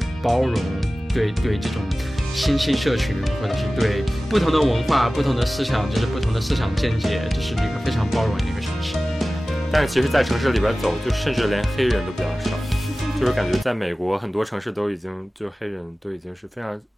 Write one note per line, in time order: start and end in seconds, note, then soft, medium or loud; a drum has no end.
0.01 0.24 D#2 loud
0.01 0.28 D#3 medium
0.01 0.29 F3 medium
0.01 0.29 A#3 loud
0.01 0.40 D#4 medium
0.01 0.29 D#4 medium
0.01 0.40 A#4 loud
0.01 0.28 A#4 loud
0.01 kick loud
0.01 closed hi-hat medium
0.29 0.51 D#2 medium
0.29 0.56 A#3 medium
0.29 0.57 D#4 medium
0.29 0.56 A#4 medium
0.29 closed hi-hat medium
0.43 0.56 C4 medium
0.43 0.56 G#4 medium
0.56 0.78 D#2 loud
0.56 0.83 D#3 medium
0.56 0.84 F3 medium
0.56 0.84 A#3 medium
0.56 0.84 D#4 medium
0.56 0.83 D#4 medium
0.56 0.82 A#4 medium
0.56 0.82 A#4 loud
0.56 snare loud
0.56 closed hi-hat medium
0.83 1.16 D#2 medium
0.83 1.10 A#3 medium
0.83 1.09 A#3 medium
0.83 1.11 D#4 medium
0.83 1.09 G4 medium
0.83 1.10 A#4 medium
0.83 kick loud
0.83 closed hi-hat medium
1.10 1.37 F3 medium
1.10 1.38 A#3 medium
1.10 1.37 D#4 medium
1.10 1.37 G4 medium
1.10 1.35 A#4 medium
1.10 kick medium
1.10 closed hi-hat medium
1.36 1.59 D#2 loud
1.36 1.65 G#3 medium
1.36 1.63 A#3 medium
1.36 1.64 D#4 medium
1.36 1.65 F4 medium
1.36 1.64 A#4 medium
1.36 kick medium
1.36 closed hi-hat medium
1.63 1.87 D#2 loud
1.63 1.91 D#3 medium
1.63 1.91 F3 medium
1.63 1.92 A#3 loud
1.63 1.92 A#3 medium
1.63 1.92 D#4 medium
1.63 1.91 G4 medium
1.63 1.92 A#4 loud
1.63 snare loud
1.63 closed hi-hat medium
1.91 2.14 C2 loud
1.91 2.19 C4 medium
1.91 2.18 C4 medium
1.91 2.18 D#4 medium
1.91 2.19 G4 medium
1.91 2.18 G4 medium
1.91 2.18 D5 medium
1.91 kick medium
1.91 open hi-hat medium
2.17 2.41 C2 loud
2.17 2.45 C3 medium
2.17 6.47 C3 medium
2.17 2.45 G3 medium
2.17 2.46 C4 medium
2.17 6.47 C4 medium
2.17 2.35 D4 loud
2.17 2.36 D#4 medium
2.17 6.47 D#4 medium
2.17 2.46 D#4 medium
2.17 2.57 D#4 medium
2.17 6.47 G4 medium
2.17 2.45 G4 medium
2.17 2.36 C5 loud
2.17 2.57 C5 medium
2.17 2.44 D5 loud
2.17 kick medium
2.17 crash loud
2.43 2.68 C2 medium
2.43 2.63 D4 medium
2.43 2.63 D#4 medium
2.43 2.73 G4 medium
2.43 2.63 C5 medium
2.43 2.73 D5 medium
2.43 3.00 D#5 loud
2.43 kick medium
2.43 ride medium
2.48 2.72 C4 soft
2.48 2.72 D#4 soft
2.59 2.72 D4 medium
2.59 2.71 A#4 medium
2.71 2.95 C2 medium
2.71 3.00 C3 medium
2.71 3.00 G3 medium
2.71 3.00 C4 medium
2.71 2.89 D4 medium
2.71 2.90 D#4 medium
2.71 3.00 D#4 medium
2.71 2.99 D#4 medium
2.71 2.99 G4 medium
2.71 2.99 C5 medium
2.71 2.90 C5 medium
2.71 2.97 D5 medium
2.71 snare loud
2.71 ride medium
2.96 3.33 C2 medium
2.96 3.27 A#3 medium
2.96 3.17 D4 medium
2.96 3.17 D#4 medium
2.96 3.26 G4 medium
2.96 3.26 G4 soft
2.96 3.17 A#4 medium
2.96 3.03 C5 medium
2.96 3.26 D5 medium
2.96 kick loud
2.96 ride medium
3.01 3.24 C4 soft
3.01 3.25 D#4 soft
3.23 3.53 C4 medium
3.23 3.44 D4 medium
3.23 3.44 D#4 medium
3.23 3.54 D#4 medium
3.23 3.53 G4 medium
3.23 3.44 C5 loud
3.23 3.46 D5 medium
3.23 kick medium
3.23 ride medium
3.27 3.54 C4 medium
3.27 3.53 G4 medium
3.27 3.52 D5 medium
3.44 3.53 F5 medium
3.50 3.76 C2 loud
3.50 3.71 D4 medium
3.50 3.71 D#4 medium
3.50 3.80 D5 medium
3.50 4.02 D#5 loud
3.50 ride medium
3.54 3.81 G#3 medium
3.54 3.80 C4 soft
3.54 3.79 D#4 medium
3.54 3.80 F4 medium
3.54 3.80 G4 medium
3.54 3.72 C5 medium
3.78 4.03 C2 loud
3.78 4.07 C3 medium
3.78 4.07 G3 medium
3.78 4.08 C4 medium
3.78 3.97 D4 medium
3.78 3.98 D#4 medium
3.78 4.08 D#4 loud
3.78 4.06 G4 medium
3.78 4.07 G4 medium
3.78 3.98 C5 medium
3.78 4.05 D5 medium
3.78 snare loud
3.78 ride medium
4.06 4.30 C2 loud
4.06 4.35 A#3 medium
4.06 4.33 C4 soft
4.06 4.25 D4 medium
4.06 4.25 D#4 medium
4.06 4.34 D#4 medium
4.06 4.35 G4 medium
4.06 4.34 G4 medium
4.06 4.25 C5 medium
4.06 4.34 D5 medium
4.06 kick loud
4.06 open hi-hat medium
4.06 ride medium
4.33 4.57 C2 medium
4.33 4.61 C3 medium
4.33 4.62 G3 medium
4.33 4.62 C4 medium
4.33 4.52 D4 loud
4.33 4.52 D#4 loud
4.33 4.61 D#4 loud
4.33 4.73 D#4 medium
4.33 4.60 G4 medium
4.33 4.52 C5 loud
4.33 4.73 C5 loud
4.33 4.59 D5 loud
4.33 hi-hat pedal medium
4.33 ride medium
4.60 4.84 C2 loud
4.60 4.87 C4 soft
4.60 4.79 D4 medium
4.60 4.80 D#4 medium
4.60 4.87 D#4 soft
4.60 4.88 G4 medium
4.60 4.80 C5 medium
4.60 4.88 D5 medium
4.60 5.11 D#5 loud
4.60 ride medium
4.75 4.89 D4 medium
4.75 4.89 A#4 medium
4.87 5.11 C2 medium
4.87 5.15 C3 medium
4.87 5.16 G3 medium
4.87 5.16 C4 medium
4.87 5.06 D4 medium
4.87 5.06 D#4 medium
4.87 5.15 D#4 medium
4.87 5.17 D#4 medium
4.87 5.14 G4 medium
4.87 5.07 C5 medium
4.87 5.16 C5 medium
4.87 5.13 D5 medium
4.87 snare loud
4.87 ride medium
5.14 5.49 C2 medium
5.14 5.43 A#3 medium
5.14 5.40 C4 soft
5.14 5.33 D4 medium
5.14 5.33 D#4 medium
5.14 5.42 D#4 soft
5.14 5.42 G4 soft
5.14 5.41 G4 medium
5.14 5.43 C5 medium
5.14 5.34 C5 medium
5.14 5.42 D5 medium
5.14 ride medium
5.41 5.69 C4 medium
5.41 5.70 C4 medium
5.41 5.60 D4 medium
5.41 5.69 D#4 medium
5.41 5.61 D#4 medium
5.41 5.61 F4 loud
5.41 5.69 G4 medium
5.41 5.68 G4 medium
5.41 5.70 D#5 loud
5.41 kick medium
5.41 ride medium
5.45 5.67 D5 medium
5.68 5.92 C2 loud
5.68 5.97 G#3 medium
5.68 5.95 C4 soft
5.68 5.87 D4 medium
5.68 5.87 D#4 medium
5.68 5.96 D#4 soft
5.68 5.96 F4 medium
5.68 5.96 G4 medium
5.68 6.19 C5 medium
5.68 5.87 C5 medium
5.68 5.96 D5 medium
5.68 ride medium
5.95 6.19 C2 loud
5.95 6.23 C3 medium
5.95 6.23 G3 medium
5.95 6.24 C4 medium
5.95 6.14 D4 medium
5.95 6.14 D#4 medium
5.95 6.24 D#4 medium
5.95 6.23 G4 medium
5.95 6.15 A#4 medium
5.95 6.21 D5 medium
5.95 snare loud
5.95 ride medium
6.23 6.46 C2 medium
6.23 6.51 A#3 medium
6.23 6.50 C4 soft
6.23 6.42 D4 medium
6.23 6.42 D#4 medium
6.23 6.50 D#4 soft
6.23 6.51 G4 medium
6.23 6.42 C5 medium
6.23 6.50 D5 medium
6.23 kick loud
6.23 open hi-hat medium
6.23 ride medium
6.49 6.73 D#2 loud
6.49 6.77 D#3 medium
6.49 6.78 F3 medium
6.49 10.52 F3 medium
6.49 8.65 A#3 medium
6.49 6.78 A#3 loud
6.49 6.68 D#4 loud
6.49 13.62 D#4 loud
6.49 6.76 D#4 loud
6.49 6.89 D#4 medium
6.49 6.68 F4 loud
6.49 6.69 A#4 loud
6.49 6.75 A#4 loud
6.49 6.89 C5 loud
6.49 kick loud
6.49 hi-hat pedal medium
6.49 ride medium
6.76 7.00 D#2 loud
6.76 7.04 A#3 soft
6.76 6.95 D#4 medium
6.76 7.04 D#4 medium
6.76 6.95 F4 medium
6.76 7.04 A#4 medium
6.76 6.96 A#4 medium
6.76 6.83 D5 medium
6.76 kick medium
6.76 ride medium
6.91 7.05 D4 medium
6.91 7.04 A#4 medium
7.03 7.27 D#2 loud
7.03 7.31 D#3 medium
7.03 7.32 F3 medium
7.03 7.32 A#3 medium
7.03 7.22 D#4 medium
7.03 7.32 D#4 medium
7.03 7.31 D#4 medium
7.03 7.22 F4 medium
7.03 7.23 A#4 medium
7.03 7.30 A#4 medium
7.03 7.32 C5 medium
7.03 7.60 D#5 loud
7.03 snare loud
7.03 ride medium
7.30 7.65 D#2 medium
7.30 7.58 A#3 medium
7.30 7.49 D#4 medium
7.30 7.59 D#4 soft
7.30 7.49 F4 medium
7.30 7.57 G4 medium
7.30 7.58 A#4 medium
7.30 7.50 A#4 medium
7.30 kick loud
7.30 ride medium
7.56 7.86 F3 medium
7.56 7.86 A#3 medium
7.56 7.75 D#4 medium
7.56 7.76 F4 medium
7.56 7.85 G4 medium
7.56 7.76 A#4 loud
7.56 8.14 F5 loud
7.56 kick medium
7.56 ride medium
7.60 7.85 D#4 medium
7.60 7.84 A#4 medium
7.85 8.07 D#2 loud
7.85 8.12 G#3 medium
7.85 8.13 A#3 soft
7.85 8.03 D#4 medium
7.85 8.13 D#4 medium
7.85 8.03 F4 medium
7.85 8.12 F4 medium
7.85 8.13 A#4 medium
7.85 8.04 A#4 medium
7.85 ride medium
8.10 8.35 D#2 loud
8.10 8.40 D#3 medium
8.10 8.40 F3 medium
8.10 8.39 A#3 medium
8.10 8.40 A#3 medium
8.10 8.29 D#4 medium
8.10 8.30 F4 medium
8.10 8.38 G4 medium
8.10 8.50 A#4 medium
8.10 8.30 C5 medium
8.10 snare loud
8.10 ride medium
8.15 8.39 D#4 medium
8.15 8.38 A#4 loud
8.39 8.62 D#2 medium
8.39 8.67 A#3 medium
8.39 8.66 A#3 soft
8.39 8.57 D#4 medium
8.39 8.67 D#4 medium
8.39 8.57 F4 medium
8.39 8.67 G4 medium
8.39 8.58 G#4 medium
8.39 8.66 A#4 medium
8.39 kick medium
8.39 open hi-hat medium
8.39 ride medium
8.65 8.89 D#2 loud
8.65 8.94 D#3 medium
8.65 8.94 F3 medium
8.65 13.62 G#3 medium
8.65 8.94 A#3 medium
8.65 8.84 D#4 loud
8.65 9.05 D#4 medium
8.65 8.93 D#4 loud
8.65 8.84 F4 loud
8.65 8.92 A#4 medium
8.65 8.84 C5 loud
8.65 9.05 C5 loud
8.65 hi-hat pedal medium
8.65 ride medium
8.92 9.16 D#2 loud
8.92 9.21 A#3 soft
8.92 9.11 D#4 medium
8.92 9.21 D#4 soft
8.92 9.11 F4 medium
8.92 9.20 A#4 medium
8.92 9.11 A#4 medium
8.92 9.50 D#5 loud
8.92 ride medium
9.08 9.21 D4 medium
9.08 9.21 A#4 medium
9.20 9.43 D#2 loud
9.20 9.48 D#3 medium
9.20 9.48 F3 medium
9.20 9.49 A#3 medium
9.20 9.38 D#4 medium
9.20 9.48 D#4 medium
9.20 9.49 D#4 medium
9.20 9.39 F4 medium
9.20 9.39 G#4 medium
9.20 9.46 A#4 medium
9.20 9.48 C5 medium
9.20 snare loud
9.20 ride medium
9.47 9.81 D#2 loud
9.47 9.74 A#3 soft
9.47 9.76 D4 medium
9.47 9.65 D#4 medium
9.47 9.75 D#4 medium
9.47 9.66 F4 medium
9.47 9.75 A#4 medium
9.47 9.74 A#4 medium
9.47 9.75 C5 medium
9.47 9.66 C5 medium
9.47 ride medium
9.74 10.02 F3 medium
9.74 10.02 A#3 medium
9.74 9.93 D#4 medium
9.74 10.02 D#4 medium
9.74 9.93 F4 medium
9.74 9.93 G4 loud
9.74 10.51 A#4 medium
9.74 10.02 A#4 medium
9.74 10.00 A#4 medium
9.74 kick medium
9.74 ride medium
10.00 10.24 D#2 loud
10.00 10.28 A#3 soft
10.00 10.30 C4 medium
10.00 10.19 D#4 medium
10.00 10.29 D#4 medium
10.00 10.19 F4 medium
10.00 10.29 G#4 medium
10.00 10.29 A#4 medium
10.00 10.20 A#4 medium
10.00 ride medium
10.28 10.51 D#2 loud
10.28 10.56 D#3 medium
10.28 10.56 F3 medium
10.28 10.56 A#3 medium
10.28 10.57 A#3 medium
10.28 10.46 D#4 medium
10.28 10.55 D#4 medium
10.28 10.47 F4 medium
10.28 10.56 G4 medium
10.28 10.47 A#4 medium
10.28 10.54 A#4 medium
10.28 snare loud
10.28 ride medium
10.55 11.00 G#1 medium
10.55 10.83 G#3 medium
10.55 13.62 C4 medium
10.55 10.81 C4 medium
10.55 10.99 D#4 medium
10.55 10.82 D#4 medium
10.55 10.83 F4 medium
10.55 10.82 G#4 medium
10.55 10.99 G#4 medium
10.55 10.99 C5 loud
10.55 kick loud
10.55 crash medium
10.82 11.09 G#3 medium
10.82 11.10 C4 loud
10.82 11.10 D#4 loud
10.82 11.22 D#4 medium
10.82 11.07 G#4 loud
10.82 11.21 C5 loud
10.82 hi-hat pedal medium
10.82 ride medium
11.08 11.32 G#1 loud
11.08 11.36 C4 soft
11.08 11.27 D#4 medium
11.08 11.37 D#4 medium
11.08 11.36 G#4 medium
11.08 11.27 G#4 medium
11.08 11.28 C5 medium
11.08 11.66 D#5 loud
11.08 kick medium
11.08 ride medium
11.24 11.37 D4 medium
11.24 11.37 A#4 medium
11.35 11.59 G#1 loud
11.35 11.64 G#3 medium
11.35 11.64 C4 medium
11.35 11.53 D#4 medium
11.35 11.64 D#4 medium
11.35 11.54 G#4 medium
11.35 11.54 C5 medium
11.35 11.64 C5 medium
11.35 snare loud
11.35 ride medium
11.39 11.63 G#4 medium
11.63 11.97 G#1 medium
11.63 11.92 C4 medium
11.63 11.91 C4 soft
11.63 11.81 D#4 medium
11.63 11.92 D#4 soft
11.63 11.82 G#4 medium
11.63 11.91 G#4 medium
11.63 11.69 C5 medium
11.63 11.82 D5 medium
11.63 kick loud
11.63 ride medium
11.89 12.18 G#3 medium
11.89 12.18 C4 medium
11.89 12.08 D#4 medium
11.89 12.08 G#4 medium
11.89 12.18 G#4 medium
11.89 11.97 D5 medium
11.89 12.08 D#5 loud
11.89 kick medium
11.89 ride medium
11.93 12.19 C4 medium
11.93 12.18 D#4 medium
11.93 12.17 G#4 medium
12.17 12.40 G#1 medium
12.17 12.46 A#3 medium
12.17 12.44 C4 soft
12.17 12.35 D#4 medium
12.17 12.45 D#4 medium
12.17 12.45 G4 medium
12.17 12.45 G#4 medium
12.17 12.36 G#4 medium
12.17 12.36 C5 medium
12.17 12.68 D#5 medium
12.17 ride medium
12.44 12.67 G#1 loud
12.44 12.72 G#3 medium
12.44 12.72 C4 medium
12.44 12.73 C4 medium
12.44 12.62 D#4 medium
12.44 12.72 D#4 loud
12.44 12.62 G#4 medium
12.44 12.72 G#4 medium
12.44 12.70 G#4 medium
12.44 12.63 C5 medium
12.44 snare loud
12.44 ride medium
12.70 12.94 G#1 medium
12.70 12.98 C4 medium
12.70 13.00 C4 medium
12.70 12.89 D#4 medium
12.70 12.99 D#4 medium
12.70 12.89 G#4 medium
12.70 12.98 G#4 medium
12.70 12.99 G#4 medium
12.70 12.90 C5 medium
12.70 kick loud
12.70 open hi-hat medium
12.70 ride medium
12.97 13.22 G#1 loud
12.97 13.26 G#3 loud
12.97 13.26 C4 medium
12.97 13.16 D#4 loud
12.97 13.26 D#4 medium
12.97 13.38 D#4 medium
12.97 13.16 G#4 loud
12.97 13.25 G#4 loud
12.97 13.37 C5 loud
12.97 13.17 D5 loud
12.97 hi-hat pedal medium
12.97 ride medium
13.25 13.48 G#1 loud
13.25 13.53 C4 soft
13.25 13.43 D#4 medium
13.25 13.54 D#4 medium
13.25 13.44 G#4 medium
13.25 13.53 G#4 medium
13.25 13.44 C5 medium
13.25 13.62 D#5 loud
13.25 ride medium
13.40 13.54 D4 medium
13.40 13.53 A#4 medium
13.52 13.62 G#1 loud
13.52 13.62 G#3 medium
13.52 13.62 C4 medium
13.52 13.62 D#4 medium
13.52 13.62 G#4 medium
13.52 13.62 C5 medium
13.52 snare loud
13.52 ride medium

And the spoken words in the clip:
包容，对对这种新兴社群或者是对不同的文化、不同的思想，就是不同的的思想见解，这是一个非常包容的一个城市。但是其实，在城市里边走，就甚至连黑人都比较少，就是感觉在美国很多城市都已经就黑人都已经是非常